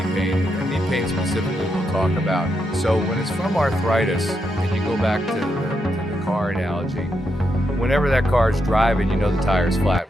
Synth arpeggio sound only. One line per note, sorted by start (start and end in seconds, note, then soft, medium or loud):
0.04 0.15 F#3 medium
0.19 0.29 F#2 medium
0.33 0.43 F#2 loud
0.47 0.57 F#2 medium
0.61 0.71 C#3 medium
0.75 0.85 F#2 medium
0.89 0.99 F#3 medium
1.03 1.13 F#2 medium
1.17 1.28 F#2 loud
1.32 1.42 F#2 medium
1.46 1.56 C#3 medium
1.60 1.70 F#2 medium
1.74 1.84 F#3 medium
1.88 1.98 F#2 medium
2.02 2.13 F#2 loud
2.17 2.27 F#2 medium
2.31 2.41 C#3 medium
2.45 2.55 F#2 medium
2.59 2.69 F#3 medium
2.73 2.83 F#2 medium
2.87 2.98 F#2 loud
3.02 3.12 F#2 medium
3.16 3.26 C#3 medium
3.30 3.40 F#2 medium
3.44 3.54 F#3 medium
3.58 3.68 F#2 medium
3.72 3.82 F#2 loud
3.86 3.97 F#2 medium
4.01 4.11 C#3 medium
4.15 4.25 F#2 medium
4.29 4.39 F#3 medium
4.43 4.53 F#2 medium
4.57 4.67 F#2 medium
4.71 4.82 F#2 medium
4.86 4.96 C#3 medium
5.00 5.10 F#2 medium
5.14 5.24 F#3 medium
5.28 5.38 A#3 loud
5.42 5.56 C#4 loud
5.56 5.66 C#3 medium
5.70 5.81 C#3 medium
5.85 5.95 F#2 loud
5.99 6.12 F#2 medium
6.13 6.23 F#2 medium
6.27 6.37 F#3 medium
6.41 6.51 F#2 medium
6.55 6.66 F#2 loud
6.70 6.80 F#2 medium
6.84 6.94 C#3 medium
6.98 7.08 F#2 medium
7.12 7.22 F#3 medium
7.26 7.36 F#2 medium
7.40 7.50 F#2 loud
7.54 7.65 F#2 medium
7.69 7.79 C#3 medium
7.83 7.93 F#2 medium
7.97 8.07 F#3 medium
8.11 8.21 F#2 medium
8.25 8.35 F#2 loud
8.39 8.50 F#2 medium
8.53 8.64 C#3 medium
8.68 8.78 F#2 medium
8.82 8.92 F#3 medium
8.96 9.06 F#2 medium
9.10 9.20 F#2 medium
9.24 9.34 F#2 medium
9.38 9.49 C#3 medium
9.52 9.63 F#2 medium
9.67 9.77 F#3 medium
9.81 9.91 F#2 medium
9.95 9.98 F#2 loud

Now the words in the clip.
knee pain, and knee pain specifically we'll talk about. So when it's from arthritis, and you go back to the to the car analogy, whenever that car is driving, you know the tire is flat.